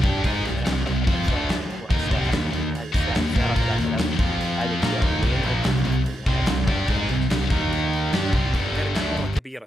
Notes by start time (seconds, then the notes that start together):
0.02 G2 G3 D4 G4, kick, crash
0.22 G#2 G#3 D#4 G#4, kick, crash
0.44 C2 C3 G3, snare, crash
0.56 snare
0.65 C2 C3 G3, snare, crash
0.86 C2 C3 G3, crash
1.07 F2 F3 C4 F4, kick, crash
1.28 D2 D3 A3 D4, kick, crash
1.49 snare, crash
1.70 crash
1.91 D#2 D#3 A#3 D#4, kick, crash
2.11 C2 C3 G3 C4, kick, crash
2.23 snare
2.31 D#2 D#3 A#3, snare, crash
2.51 D#2 D#3 A#3, crash
2.75 crash
2.92 D#2 D#3 A#3 D#4, kick, crash
3.13 D#2 D#3 A#3, snare, crash
3.35 A#2 A#3 F4 A#4, kick, crash
3.55 A#2 A#3 F4 A#4, kick, crash
3.76 D#2 D#3 A#3, snare, crash
3.98 D#2 D#3 A#3, snare, crash
4.19 F2 F3 C4 F4, kick, crash
4.40 crash
4.61 crash
4.82 A#2 A#3 F4 A#4, snare, crash
5.02 D#2 D#3 A#3 D#4, kick, crash
5.23 C2 C3 G3 C4, kick, crash
5.43 A#1 A#2 F3 A#3, crash
5.64 C2 C3 G3, snare, crash
5.84 C2 C3 G3, crash
6.06 crash
6.26 C2 C3 G3 C4, kick, crash
6.46 C2 C3 G3, snare, crash
6.67 G2 G3 D4 G4, kick, crash
6.88 G#2 G#3 D#4 G#4, kick, crash
7.09 C2 C3 G3, crash
7.21 snare
7.30 C2 C3 G3, snare, crash
7.50 D#2 D#3 A#3 D#4, kick, crash
7.72 crash
7.93 crash
8.12 G2 G3 D4 G4, snare, crash
8.33 C2 C3 G3 C4, kick, crash
8.54 G1 G2 D3 G3, kick, crash
8.75 ride
8.94 D2 D3 A3 D4, snare, ride
9.16 G1 G2 D3, ride
9.35 G2